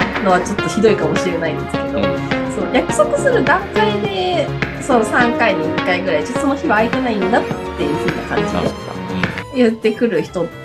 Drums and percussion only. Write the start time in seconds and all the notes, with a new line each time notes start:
0.01 kick, clap, closed hi-hat, shaker
0.15 clap, shaker
0.29 open hi-hat, shaker
0.44 shaker
0.58 kick, shaker
0.73 shaker
0.88 shaker
1.02 shaker
1.16 finger snap, kick, shaker
1.30 shaker
1.45 shaker
1.59 shaker
1.74 kick, shaker
1.88 shaker
2.03 shaker
2.17 shaker
2.31 finger snap, kick, shaker
2.46 shaker
2.60 shaker
2.75 shaker
2.89 kick, shaker
3.04 shaker
3.18 shaker
3.32 shaker
3.47 finger snap, kick, shaker
3.61 shaker
3.76 shaker
3.90 shaker
4.04 kick, shaker
4.19 shaker
4.33 shaker
4.48 shaker
4.62 finger snap, kick, shaker
4.77 shaker
4.91 shaker
5.06 shaker
5.20 kick, shaker
5.35 shaker
5.49 shaker
5.64 shaker
5.78 finger snap, kick, shaker
5.92 shaker
6.07 shaker
6.21 shaker
6.35 kick, shaker
6.50 shaker
6.64 shaker
6.79 shaker
6.93 finger snap, kick, shaker
7.08 shaker
7.22 shaker
7.36 shaker
7.51 kick, shaker
7.65 shaker
7.80 shaker
7.94 shaker
8.08 finger snap, kick, shaker
8.22 shaker
8.37 shaker
8.51 shaker
8.66 kick, shaker
8.81 shaker
8.95 shaker
9.09 shaker
9.23 finger snap, kick, shaker
9.38 finger snap, shaker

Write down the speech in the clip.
のはちょっとひどいかもしれないですけど、うん。そう、約束する段階で、その3回に1回ぐらい、ちょっとその日は空いてないんだっ ていう風な感じあ、で。言ってくる人